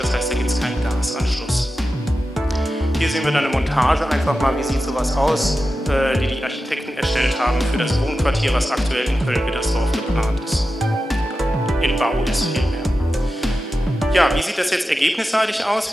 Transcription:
0.03 analog synth bass B1, synth keys B3 D4 F#4 B4, kick, closed hi-hat
0.32 analog synth bass B1, closed hi-hat
0.47 analog synth bass B1
0.61 snare, closed hi-hat, mid tom
0.76 analog synth bass B1
0.91 analog synth bass B1, closed hi-hat
1.20 analog synth bass B1, kick, closed hi-hat
1.49 analog synth bass B2, kick, closed hi-hat
1.78 analog synth bass B1, snare, closed hi-hat
1.93 mid tom
2.07 analog synth bass C#2, kick, closed hi-hat
2.36 analog synth bass D2, synth keys A3 D4 E4 A4, kick, closed hi-hat, swell
2.51 analog synth bass D2
2.66 closed hi-hat
2.80 analog synth bass D2
2.95 analog synth bass D2, snare, closed hi-hat, mid tom
3.24 analog synth bass D3, closed hi-hat
3.53 analog synth bass D2, kick, closed hi-hat
3.67 analog synth bass D3
3.82 analog synth bass D2, kick, closed hi-hat
4.11 analog synth bass D2, snare, closed hi-hat
4.26 mid tom
4.40 analog synth bass G1, synth keys B3 D4 G4 A4, kick, closed hi-hat
4.69 analog synth bass G1, kick, closed hi-hat
4.98 analog synth bass G1, closed hi-hat
5.13 analog synth bass G1
5.28 snare, closed hi-hat, mid tom
5.42 analog synth bass G1, mid tom
5.57 analog synth bass G1, closed hi-hat
5.86 analog synth bass G1, kick, closed hi-hat
6.15 analog synth bass G2, kick, closed hi-hat
7.02 analog synth bass A1, synth keys C#4 E4 A4 B4, kick, closed hi-hat, crash
7.17 analog synth bass A1
7.32 closed hi-hat
7.46 analog synth bass A1
7.61 analog synth bass A1, snare, closed hi-hat
7.75 mid tom
7.90 analog synth bass A2, kick, closed hi-hat
8.19 analog synth bass A1, kick, closed hi-hat
8.34 analog synth bass A2
8.48 analog synth bass A1, closed hi-hat
8.77 analog synth bass A1, snare, closed hi-hat
9.06 analog synth bass A1, closed hi-hat
9.21 mid tom
9.35 analog synth bass A1, synth keys C#4 E4 A4 B4, kick, closed hi-hat
9.65 analog synth bass A1, closed hi-hat
9.79 analog synth bass A1
9.94 snare, closed hi-hat
10.08 analog synth bass A1, mid tom
10.23 analog synth bass A1, closed hi-hat
10.52 analog synth bass A1, kick, closed hi-hat
10.81 analog synth bass A2, synth keys G5, closed hi-hat
11.10 analog synth bass A1, synth keys A5, snare, closed hi-hat
11.39 analog synth bass F#1, synth keys C#4 E4 A4 B4, closed hi-hat
11.54 mid tom
11.68 analog synth bass E1, synth keys D4 E4 G4 B4, kick, closed hi-hat
11.83 analog synth bass E1
11.98 closed hi-hat
12.12 analog synth bass E1
12.27 analog synth bass E1, snare, closed hi-hat
12.41 mid tom
12.56 analog synth bass E2, kick, closed hi-hat, cowbell
12.85 analog synth bass E1, kick, closed hi-hat
13.00 analog synth bass E2
13.14 analog synth bass E1, closed hi-hat, cowbell
13.43 analog synth bass E1, snare, closed hi-hat
13.72 analog synth bass E1, closed hi-hat
13.87 mid tom
14.02 analog synth bass E1, synth keys D4 E4 G4 D5, kick, closed hi-hat
14.31 analog synth bass E1, closed hi-hat, cowbell

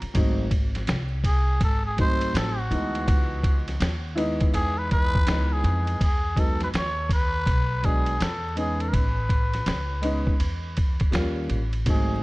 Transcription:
Already playing: grand piano A#5
0.02 muted upright bass stroke, ride
0.14 upright bass G#1, grand piano F#3 A3 C4 D#4, kick, ride
0.51 kick, ride
0.75 snare, ride
0.87 upright bass C2, snare, hi-hat pedal, ride
1.24 muted trumpet G#4, kick, ride
1.61 upright bass G#1, muted trumpet A4, kick, ride
1.86 muted trumpet G#4
1.97 grand piano F#3 A3 C4 D#4, kick, ride
2.01 muted trumpet C5
2.21 ride
2.34 upright bass A1, muted trumpet A4, snare, hi-hat pedal, ride
2.59 muted trumpet F#4
2.70 upright bass D2, grand piano E3 G#3 B3 D#4, ride
2.95 ride
3.08 upright bass C#2, kick, ride
3.44 kick, ride
3.68 snare, ride
3.80 upright bass D#2, snare, hi-hat pedal, ride
4.15 grand piano G#3 B3 D#4 E4, ride
4.40 kick, ride
4.54 upright bass E2, muted trumpet G#4, ride
4.78 muted trumpet B4
4.91 muted trumpet B4, kick, ride
5.15 kick
5.27 upright bass C#2, grand piano E3 G#3 B3 D#4, snare, hi-hat pedal, ride
5.53 muted trumpet G#4
5.64 upright bass F2, ride
5.87 ride
6.01 upright bass E2, muted trumpet G#4, kick, ride
6.35 grand piano F#3 G#3 B3 D#4, kick, ride
6.40 muted trumpet A4
6.61 muted trumpet B4, snare, ride
6.74 upright bass D#2, muted trumpet C#5, snare, hi-hat pedal, ride
7.09 muted trumpet B4, kick, ride
7.46 upright bass B1, kick, ride
7.82 grand piano F#3 G#3 B3 D4, muted trumpet G#4, kick, ride
8.06 ride
8.20 upright bass E2, muted trumpet A4, snare, hi-hat pedal, ride
8.55 grand piano G#3 B3 C#4 D#4, muted trumpet G#4, ride
8.80 muted trumpet A4, ride
8.89 muted trumpet A#4
8.93 upright bass A1, muted trumpet B4, kick, ride
9.29 kick, ride
9.53 snare, ride
9.66 upright bass C#2, snare, hi-hat pedal, ride
10.02 grand piano G#3 B3 C#4 D#4, ride
10.27 muted upright bass stroke, kick
10.40 upright bass E2, ride
10.77 kick, ride
11.00 kick, ride
11.11 upright bass D#2, grand piano G3 A#3 C#4 F4, snare, hi-hat pedal, ride
11.49 upright bass A1, ride
11.73 ride
11.86 upright bass G#1, grand piano F#3 A3 C4 D#4, kick, ride
11.90 muted trumpet G#4

